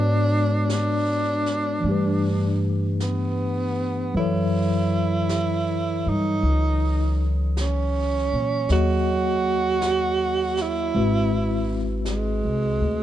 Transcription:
Already playing: G#2 G#3 B3 D4 F#4 B4 C#5
0.69 D4, brush sweep, snare, hi-hat pedal
1.46 snare
1.80 G2 E3 A3
1.85 D4 G4, brush sweep
1.92 B4
3.00 B3, brush sweep, snare, hi-hat pedal
4.14 F#2 E3 F#3 E4 A4 B4, brush sweep
4.19 C#5
5.29 brush sweep, snare, hi-hat pedal
6.06 G2 D#4
6.43 C#2, brush sweep
7.57 brush sweep, snare, hi-hat pedal
7.61 C#4
8.33 A#2
8.69 D#2 F#3 A#3 F#4 G#4 C#5 D#5, brush sweep, snare
9.82 brush sweep, snare, hi-hat pedal
10.57 snare
10.62 E4
10.94 G#1 G#3 C4 E4 F#4 B4, brush sweep
12.05 brush sweep, snare, hi-hat pedal
12.10 G#3
12.44 C2
12.81 D2

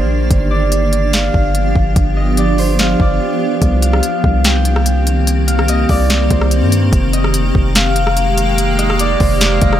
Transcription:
Already playing: D#3 A#3 D4 G4 C5 D5 F5
0.00 A#1
0.31 G1 F3 B3 G4, kick, closed hi-hat
0.51 D5
0.72 closed hi-hat
0.93 closed hi-hat
1.13 F5, snare, closed hi-hat
1.34 G1, kick
1.55 closed hi-hat
1.76 G1, kick
1.96 G1, kick, closed hi-hat
2.17 D#5
2.37 D5, closed hi-hat
2.58 C5, open hi-hat
2.79 F5, snare, closed hi-hat
3.00 G1 D5, kick
3.62 C2 D#3 A#3 C4 G4, kick, closed hi-hat
3.82 F5, closed hi-hat
3.93 cross-stick
4.03 closed hi-hat
4.24 C2, kick
4.44 G5, snare, closed hi-hat
4.65 closed hi-hat
4.76 cross-stick
4.86 closed hi-hat
5.07 closed hi-hat
5.27 closed hi-hat
5.47 F5, closed hi-hat
5.59 cross-stick
5.68 D#5, closed hi-hat
5.89 C2 D5, kick, open hi-hat
6.10 snare, closed hi-hat
6.30 C2 C5, kick, closed hi-hat
6.41 cross-stick
6.51 closed hi-hat
6.62 G2
6.72 closed hi-hat
6.92 F1 G#3 A#3, kick, closed hi-hat
7.13 D#5, closed hi-hat
7.24 cross-stick
7.34 closed hi-hat
7.55 F1, kick
7.75 F5, snare, closed hi-hat
7.96 closed hi-hat
8.07 cross-stick
8.17 closed hi-hat
8.38 closed hi-hat
8.58 closed hi-hat
8.79 D#5, closed hi-hat
8.90 cross-stick
8.99 D5, closed hi-hat
9.20 F1 C5, kick, open hi-hat
9.40 F5, snare, closed hi-hat
9.61 F1 D#5, kick, closed hi-hat
9.73 cross-stick

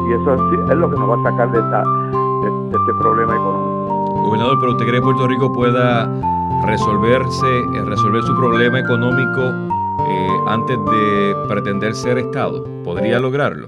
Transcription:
Already playing: F2 C3 F3 C6
0.37 A3 D6
0.67 C3
0.96 C3 C6
1.25 G3
1.55 E4 E6
1.85 D6
2.13 G4 C6
2.42 G3
2.71 G2 D6
3.00 D3 D6
3.29 G3 C6
3.87 A#3 A#5
4.16 D3 A#5
4.45 C3 D6
4.73 G3
5.02 C4 C6
5.62 C3 E6
5.90 G3
6.21 F2 A5
6.50 C3 A5
6.80 A3 C6
7.38 C4 D6
7.68 C3
7.96 A#2 D6
8.19 E6
8.25 F3 D6
8.36 C6
8.45 D6
8.53 D4 G6
8.85 F6
9.11 F4 F6
9.40 F3
9.70 G2 A#5
9.99 D3 A#5
10.28 A#3 C6
10.87 D4 D6
11.16 D3
11.44 C3
11.74 A3
12.04 A4
12.65 C3
12.96 G3 C5

